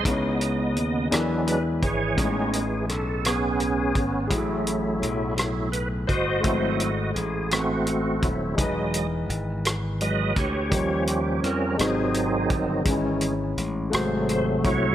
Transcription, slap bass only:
0.05 0.76 C#2 medium
0.76 1.09 D#2 medium
1.12 1.85 E2 medium
1.83 2.15 G#1 medium
2.18 2.89 A1 medium
2.89 3.91 B1 medium
3.95 4.28 G#1 medium
4.31 4.98 A1 medium
5.02 6.05 B1 medium
6.09 6.42 G1 medium
6.44 7.12 G#1 medium
7.16 8.18 A1 medium
8.23 8.56 D#1 medium
8.58 9.26 E1 medium
9.29 10.32 G#1 medium
10.37 10.69 D2 medium
10.72 11.39 D#2 medium
11.43 11.76 F2 medium
11.79 12.46 G#1 medium
12.50 12.83 G1 medium
12.86 13.53 G#1 medium
13.57 13.90 A1 medium
13.93 14.60 G#1 medium
14.65 14.94 C2 medium

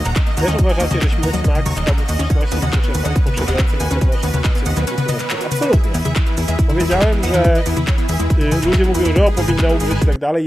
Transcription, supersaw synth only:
0.05 0.13 F#5 medium
0.05 0.13 A#5 medium
0.16 0.24 D#5 medium
0.27 0.35 D#5 medium
0.37 0.46 F#5 medium
0.37 0.46 A#5 medium
0.48 0.56 D#5 medium
0.58 0.67 D#5 medium
0.69 0.78 D#5 medium
0.69 0.78 G#5 medium
0.80 0.88 D#5 medium
0.91 0.99 D#5 medium
1.02 1.10 D#5 medium
1.02 1.10 F#5 medium
1.12 1.21 D#5 medium
1.23 1.31 F#5 medium
1.23 1.31 A#5 medium
1.34 1.42 D#5 medium
1.44 1.53 D#5 medium
1.55 1.63 D#5 medium
1.66 1.74 A#5 medium
1.66 1.74 C#6 medium
1.76 1.85 D#5 medium
1.87 1.96 F#5 medium
1.87 1.96 A#5 medium
1.98 2.06 D#5 medium
2.09 2.17 D#5 medium
2.19 2.28 D#5 medium
2.30 2.38 D#5 medium
2.30 2.38 F#5 loud
2.41 2.49 B4 medium
2.52 2.60 B4 medium
2.62 2.71 D#5 medium
2.62 2.71 F#5 loud
2.73 2.81 B4 medium
2.84 2.92 B4 medium
2.94 3.03 B4 medium
3.05 3.13 D#5 medium
3.05 3.13 F#5 loud
3.16 3.24 B4 medium
3.26 3.35 B4 medium
3.37 3.45 B4 medium
3.48 3.56 D#5 medium
3.48 3.56 F#5 loud
3.58 3.67 B4 medium
3.69 3.78 B4 medium
3.80 3.88 B4 medium
3.80 3.88 G#5 medium
3.91 3.99 B4 medium
4.02 4.10 B4 medium
4.12 4.21 B4 medium
4.12 4.21 D#5 medium
4.23 4.31 B4 medium
4.34 4.42 B4 medium
4.44 4.53 B4 medium
4.44 4.53 D#5 medium
4.55 4.64 B4 medium
4.66 4.74 D#5 medium
4.66 4.74 F#5 loud
4.77 4.85 B4 medium
4.87 4.96 B4 medium
4.98 5.06 B4 medium
5.09 5.17 B4 medium
5.09 5.17 D#5 medium
5.19 5.28 B4 medium
5.30 5.38 A#4 medium
5.30 5.38 C#5 medium
5.41 5.49 B4 medium
5.52 5.60 B4 medium
5.62 5.70 B4 medium
5.73 5.81 G#4 medium
5.73 5.81 E5 loud
5.83 5.92 E4 medium
5.94 6.03 E4 medium
6.05 6.13 G#4 medium
6.05 6.13 E5 loud
6.16 6.24 E4 medium
6.27 6.35 E4 medium
6.38 6.46 E4 medium
6.48 6.56 G#4 medium
6.48 6.56 E5 loud
6.59 6.67 E4 medium
6.70 6.78 E4 medium
6.80 6.88 E4 medium
6.91 6.99 G#4 medium
6.91 6.99 E5 medium
7.02 7.10 E4 medium
7.12 7.21 E4 medium
7.23 7.31 D#5 medium
7.23 7.31 F#5 loud
7.34 7.42 E4 medium
7.45 7.53 E4 medium
7.55 7.64 B4 medium
7.55 7.64 D#5 medium
7.66 7.74 E4 medium
7.77 7.85 E4 medium
7.87 7.96 E4 medium
7.87 7.96 C#5 medium
7.98 8.06 E4 medium
8.09 8.17 G#4 medium
8.09 8.17 E5 medium
8.19 8.28 E4 medium
8.30 8.38 E4 medium
8.41 8.49 E4 medium
8.52 8.60 E5 medium
8.52 8.60 G#5 medium
8.62 8.71 E4 medium
8.73 8.81 G#4 medium
8.73 8.81 E5 medium
8.84 8.92 E4 medium
8.94 9.03 E4 medium
9.05 9.13 E4 medium
9.16 9.24 B4 medium
9.16 9.24 G#5 loud
9.26 9.35 G#4 medium
9.37 9.46 G#4 medium
9.48 9.56 B4 medium
9.48 9.56 G#5 loud
9.59 9.67 G#4 medium
9.70 9.78 G#4 medium
9.80 9.88 G#4 medium
9.91 9.99 B4 medium
9.91 9.99 G#5 loud
10.01 10.10 G#4 medium
10.12 10.16 G#4 medium

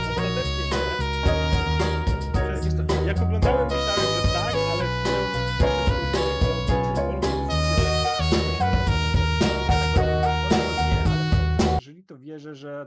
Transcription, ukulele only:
0.00 0.15 D#4 soft
0.00 0.15 F#4 medium
0.00 0.15 A#4 medium
0.00 0.17 C#5 medium
0.16 0.71 D#4 medium
0.16 0.71 F#4 medium
0.16 0.69 A#4 medium
0.16 0.73 C#5 medium
0.71 1.24 D#4 medium
0.71 1.25 F#4 medium
0.71 1.24 A#4 medium
0.71 1.26 C#5 medium
1.25 1.53 D#4 medium
1.25 1.52 F#4 medium
1.25 1.52 A#4 medium
1.25 1.51 C#5 medium
1.52 1.78 D#4 soft
1.52 1.79 F#4 soft
1.52 1.79 C#5 medium
1.79 2.33 D#4 medium
1.79 2.34 F#4 medium
1.79 2.32 A#4 medium
1.79 2.35 C#5 medium
2.34 2.88 D#4 medium
2.34 2.89 F#4 medium
2.34 2.87 A#4 medium
2.34 2.91 C#5 medium
2.89 3.16 D#4 medium
2.89 3.16 F#4 medium
2.89 3.16 A#4 medium
2.89 3.14 C#5 medium
3.16 3.43 D#4 soft
3.16 3.43 F#4 soft
3.16 3.43 C#5 soft
3.42 3.70 C#4 medium
3.42 3.70 F4 loud
3.42 3.70 G#4 medium
3.42 3.69 B4 medium
3.70 3.99 C#4 soft
3.70 3.98 F4 soft
3.70 3.97 B4 medium
3.98 4.52 C#4 medium
3.98 4.53 F4 medium
3.98 4.51 G#4 medium
3.98 4.53 B4 medium
4.53 5.05 C#4 medium
4.53 5.06 F4 medium
4.53 5.04 G#4 medium
4.53 5.06 B4 medium
5.05 5.34 C#4 medium
5.05 5.33 F4 medium
5.05 5.33 G#4 medium
5.05 5.32 B4 medium
5.33 5.60 C#4 soft
5.33 5.60 F4 soft
5.33 5.60 B4 soft
5.60 5.88 C#4 medium
5.60 5.88 F4 loud
5.60 5.88 G#4 medium
5.60 5.87 B4 medium
5.88 6.14 C#4 soft
5.88 6.15 F4 soft
5.88 6.15 B4 medium
6.14 6.42 C#4 medium
6.14 6.42 F4 medium
6.14 6.42 G#4 medium
6.14 6.41 B4 medium
6.42 6.68 C#4 soft
6.42 6.69 F4 soft
6.42 6.69 B4 soft
6.69 7.22 C#4 medium
6.69 7.24 F4 medium
6.69 7.21 G#4 medium
6.69 7.24 B4 medium
7.22 7.78 C#4 medium
7.22 7.79 F4 medium
7.22 7.77 G#4 medium
7.22 7.79 B4 medium
7.77 8.06 F#4 medium
7.77 8.04 A#4 medium
7.77 8.05 D#5 medium
7.77 8.03 F#5 medium
8.04 8.32 F#4 soft
8.04 8.33 A#4 medium
8.04 8.32 F#5 medium
8.32 8.60 F#4 medium
8.32 8.60 A#4 medium
8.32 8.60 D#5 medium
8.32 8.59 F#5 medium
8.60 9.42 F#4 soft
8.60 9.42 A#4 soft
8.60 9.43 F#5 soft
9.41 9.69 F#4 medium
9.41 9.68 A#4 medium
9.41 9.69 D#5 medium
9.41 9.67 F#5 medium
9.68 9.95 F#4 soft
9.68 9.96 A#4 soft
9.68 9.96 F#5 soft
9.96 10.24 F#4 medium
9.96 10.23 A#4 medium
9.96 10.23 D#5 medium
9.96 10.21 F#5 medium
10.23 10.49 F#4 soft
10.23 10.50 A#4 soft
10.23 10.50 F#5 medium
10.49 10.78 F#4 medium
10.49 10.78 A#4 medium
10.49 10.77 D#5 medium
10.49 10.76 F#5 medium
10.77 11.60 F#4 soft
10.77 11.60 A#4 soft
10.77 11.62 F#5 soft
11.59 11.79 F#4 medium
11.59 11.79 A#4 medium
11.59 11.62 D#5 medium
11.59 11.79 F#5 medium

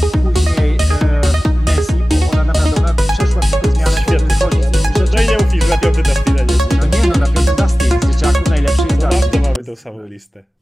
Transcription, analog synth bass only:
0.35 0.52 D#2 medium
0.79 0.96 D#2 medium
1.23 1.40 D#2 medium
1.67 1.84 D#2 medium
2.11 2.27 D#2 medium
2.54 2.71 D#2 medium
2.98 3.15 G#1 medium
3.42 3.59 G#1 medium
3.86 4.03 G#1 loud
4.30 4.46 G#1 medium
4.73 4.90 G#1 medium
5.17 5.34 G#1 medium
5.61 5.78 G#1 medium
6.05 6.22 G#1 medium
6.49 6.65 C#2 medium
6.92 7.09 C#2 medium
7.36 7.53 C#2 medium
7.80 7.97 C#2 medium
8.24 8.41 C#2 loud
8.68 8.84 C#2 medium
9.11 9.28 C#2 loud

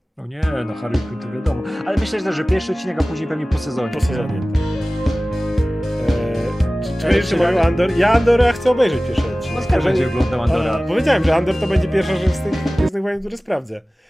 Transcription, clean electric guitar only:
0.43 2.48 G#2 medium
0.43 1.72 D#4 medium
0.69 1.19 C4 soft
0.94 3.00 G#3 soft
1.20 1.96 C4 soft
1.46 2.54 D#3 medium
1.72 1.85 C#4 medium
1.85 2.22 D#4 soft
1.97 2.54 C4 medium
2.23 2.49 D#4 medium
2.48 4.29 A#2 medium
2.48 3.76 F4 soft
2.75 3.25 C#4 soft
3.00 5.05 G#3 medium
3.26 4.02 C#4 medium
3.51 4.34 F3 medium
3.78 4.34 F4 medium
4.03 4.34 C#4 medium
4.29 4.53 G#2 medium
4.55 6.60 G#2 medium
4.80 5.56 C4 medium
5.06 6.09 G#3 medium
5.31 5.82 D#4 medium
5.57 6.34 C4 medium
5.83 6.65 D#4 medium
6.09 7.12 G#3 medium
6.35 6.66 C4 medium
6.61 8.46 A#2 medium
6.86 7.62 C#4 medium
7.12 8.15 G#3 medium
7.37 7.89 F4 medium
7.64 8.46 C#4 soft
7.89 9.44 F4 medium
8.16 9.19 G#3 medium
8.41 8.65 F3 medium
8.66 10.46 F3 medium
8.93 9.70 C4 medium
9.19 10.21 G#3 medium
9.44 9.95 F4 medium
9.70 11.25 C4 medium
9.96 10.52 F4 medium
10.22 10.52 G#3 medium
10.48 10.73 D#3 medium
10.73 12.89 D#3 medium
10.99 11.74 G4 medium
11.25 12.27 C4 medium
11.51 12.01 A#4 medium
11.76 12.51 G4 medium
12.02 12.14 G#4 medium
12.14 12.83 A#4 medium
12.27 12.89 C4 medium
12.53 12.83 G4 soft
12.78 12.89 G#2 medium

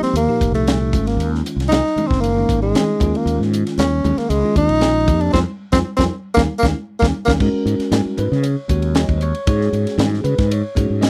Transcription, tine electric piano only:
0.00 0.22 F3 medium
0.00 0.22 A#3 medium
0.00 0.22 D#4 soft
0.00 0.23 G4 medium
0.27 0.93 A#2 medium
0.27 0.92 F3 medium
0.27 0.93 D#4 medium
0.27 0.93 G4 medium
0.93 1.80 D#3 medium
0.93 1.80 G#3 medium
0.93 1.81 C#4 medium
0.93 1.81 F4 medium
1.96 2.30 D#3 medium
1.96 2.30 G#3 medium
1.96 2.30 C#4 medium
1.96 2.30 D#4 medium
2.36 2.99 D#3 medium
2.36 3.00 G#3 medium
2.36 3.01 C#4 medium
2.36 3.01 D#4 medium
3.00 3.88 D#3 medium
3.00 3.88 G#3 medium
3.00 3.89 C#4 medium
3.00 3.89 F4 medium
4.03 4.36 D#3 medium
4.03 4.37 G#3 medium
4.03 4.37 C#4 medium
4.03 4.37 G#4 medium
4.43 5.08 D#3 medium
4.43 5.08 G#3 medium
4.43 5.08 C#4 medium
4.43 5.08 F4 medium
5.06 5.33 F3 medium
5.06 5.33 A#3 medium
5.06 5.31 D#4 medium
5.06 5.34 G4 medium
5.32 5.41 C4 medium
5.32 5.42 D#4 medium
5.32 5.41 F4 medium
5.72 5.81 C4 medium
5.72 5.81 D#4 medium
5.72 5.81 F4 medium
5.98 6.07 C4 medium
5.98 6.07 D#4 medium
5.98 6.06 F4 medium
6.36 6.45 A#3 medium
6.36 6.45 C#4 medium
6.36 6.45 D#4 medium
6.63 6.72 A#3 medium
6.63 6.72 C#4 medium
6.63 6.72 D#4 medium
7.02 7.10 A#3 medium
7.02 7.10 C#4 medium
7.02 7.10 D#4 medium
7.28 7.37 A#3 medium
7.28 7.37 C#4 medium
7.28 7.36 D#4 medium
7.40 8.27 G#3 medium
7.40 8.28 C#4 medium
7.40 8.28 F#4 medium
7.40 8.28 A#4 medium
8.19 8.44 B4 medium
8.43 8.69 C#5 medium
8.68 9.35 G#3 medium
8.68 9.35 C#4 medium
8.68 9.35 F#4 medium
8.68 9.21 C#5 medium
8.97 9.21 D#5 medium
9.18 9.21 C5 medium
9.23 9.47 C#5 medium
9.46 10.34 G#3 medium
9.46 10.34 C#4 medium
9.46 10.35 F#4 medium
9.46 10.35 G#4 medium
9.46 9.96 C#5 medium
10.24 10.50 B4 medium
10.48 10.51 C5 medium
10.52 11.00 C#5 medium
10.75 11.09 G#3 medium
10.75 11.09 C#4 medium
10.75 11.09 F#4 medium
10.75 11.09 G#4 medium
11.02 11.09 D#5 loud

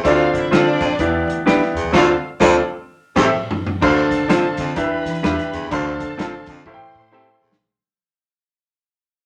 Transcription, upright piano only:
0.04 0.76 D3 medium
0.04 0.43 C4 loud
0.04 0.11 E4 medium
0.04 0.44 A4 medium
0.04 0.45 D5 loud
0.10 0.47 F4 medium
0.51 0.91 C4 medium
0.51 0.91 F4 medium
0.51 0.91 A4 medium
0.51 0.92 F5 medium
0.99 1.71 E3 medium
0.99 1.38 B3 medium
0.99 1.39 E4 medium
0.99 1.39 G4 medium
0.99 1.39 D5 medium
1.46 1.86 B3 medium
1.46 1.86 E4 medium
1.46 1.86 G4 medium
1.46 1.87 D5 medium
1.93 2.13 D3 medium
1.93 2.12 C4 medium
1.93 2.13 F4 medium
1.93 2.13 A4 medium
1.93 2.14 D5 medium
2.40 2.60 C4 medium
2.40 2.60 F4 medium
2.40 2.60 A4 loud
2.40 2.61 D5 medium
3.16 3.29 A2 medium
3.16 3.29 C4 medium
3.16 3.29 G4 medium
3.16 3.29 A4 medium
3.24 3.33 E5 medium
3.81 4.54 D3 medium
3.81 4.21 D4 loud
3.81 4.21 A4 medium
3.81 4.21 C5 medium
3.81 4.22 F5 loud
4.28 4.68 D4 medium
4.28 4.68 A4 medium
4.28 4.69 C5 medium
4.28 4.69 F5 medium
4.76 5.48 E3 medium
4.76 5.15 D4 medium
4.76 5.16 G4 medium
4.76 5.16 B4 medium
4.76 5.16 E5 medium
5.23 5.63 D4 medium
5.23 5.31 F4 medium
5.23 5.63 B4 medium
5.23 5.64 E5 medium
5.30 5.66 G4 medium
5.71 6.43 D3 medium
5.71 6.10 D4 loud
5.71 6.11 A4 medium
5.71 6.11 C5 medium
5.71 6.11 F5 loud
6.18 6.57 D4 medium
6.18 6.58 A4 medium
6.18 6.58 C5 medium
6.18 6.59 F5 loud
6.66 7.38 A2 medium
6.66 7.05 E4 medium
6.66 7.05 A4 medium
6.66 7.05 C5 medium
6.66 6.73 F5 medium
6.74 7.09 G5 medium
7.11 7.51 E4 medium
7.11 7.52 A4 medium
7.11 7.52 C5 medium
7.11 7.52 G5 medium

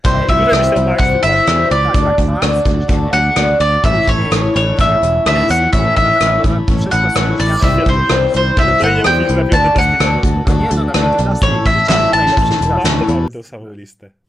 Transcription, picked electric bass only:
0.05 0.20 C2 medium
0.29 0.44 C2 medium
0.52 0.68 C2 medium
0.76 0.92 C2 medium
1.00 1.15 C2 medium
1.24 1.39 G1 medium
1.47 1.63 E2 medium
1.71 1.87 C#2 medium
1.95 2.10 D2 medium
2.18 2.34 D2 medium
2.43 2.58 D2 medium
2.66 2.81 D2 medium
2.89 3.05 D2 medium
3.13 3.28 D2 medium
3.37 3.52 D2 medium
3.60 3.76 D2 medium
3.84 3.99 A1 medium
4.08 4.23 A1 medium
4.32 4.47 A1 medium
4.56 4.71 A1 medium
4.79 4.94 A1 medium
5.03 5.18 E1 medium
5.26 5.41 D2 medium
5.50 5.65 E2 medium
5.73 5.89 A1 medium
5.97 6.13 A1 medium
6.21 6.36 A1 medium
6.44 6.60 A1 medium
6.68 6.84 A1 medium
6.93 7.08 A1 medium
7.16 7.32 A1 medium
7.40 7.55 A1 medium
7.62 7.78 C2 medium
7.86 8.02 C2 medium
8.11 8.26 C2 medium
8.35 8.50 C2 medium
8.57 8.73 C2 medium
8.82 8.97 G1 medium
9.06 9.21 E2 medium
9.30 9.45 C2 medium
9.52 9.68 D2 medium
9.76 9.91 D2 medium
10.00 10.16 D2 medium
10.24 10.39 D2 medium
10.47 10.63 D2 medium
10.72 10.87 D2 medium
10.95 11.11 D2 medium
11.19 11.34 B1 medium
11.42 11.57 A1 medium
11.66 11.81 A1 medium
11.89 12.05 A1 medium
12.13 12.29 A1 medium
12.37 12.53 A1 medium
12.61 12.76 E1 medium
12.84 13.00 D2 medium
13.08 13.24 E2 medium

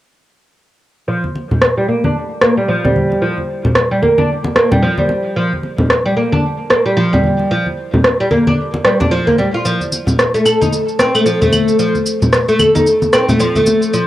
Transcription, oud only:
1.08 1.23 F3 medium
1.77 1.87 G3 medium
1.88 2.03 A#3 medium
2.04 2.15 D4 medium
2.42 2.57 A#3 medium
2.57 2.68 G3 medium
2.68 2.83 F3 medium
2.84 3.21 G3 medium
3.22 3.37 F3 medium
3.91 4.01 G3 medium
4.02 4.18 A#3 medium
4.18 4.29 D4 medium
4.56 4.71 A#3 medium
4.72 4.82 G3 medium
4.83 4.98 F3 medium
4.98 5.35 G3 medium
5.36 5.51 F3 medium
6.06 6.16 G3 medium
6.17 6.32 A#3 medium
6.32 6.43 D4 medium
6.70 6.85 A#3 medium
6.86 6.96 G3 medium
6.97 7.12 F3 medium
7.13 7.50 G3 medium
7.51 7.66 F3 medium
8.20 8.30 G3 medium
8.31 8.46 A#3 medium
8.47 8.57 D4 medium
8.84 8.99 G3 medium
9.00 9.10 D4 medium
9.11 9.26 F3 medium
9.27 9.38 A#3 medium
9.38 9.47 G3 medium
9.54 9.64 F4 medium
9.65 9.80 F3 medium
10.34 10.44 A3 medium
10.45 10.60 A4 medium
10.61 10.72 D#4 medium
10.99 11.14 C4 medium
11.15 11.25 A3 medium
11.26 11.41 F3 medium
11.42 11.78 A3 medium
11.79 11.94 F3 medium
12.48 12.58 A3 medium
12.59 12.74 A4 medium
12.75 12.86 D#4 medium
13.13 13.28 C4 medium
13.29 13.39 A3 medium
13.40 13.55 F3 medium
13.56 13.93 A3 medium
13.93 14.06 F3 medium

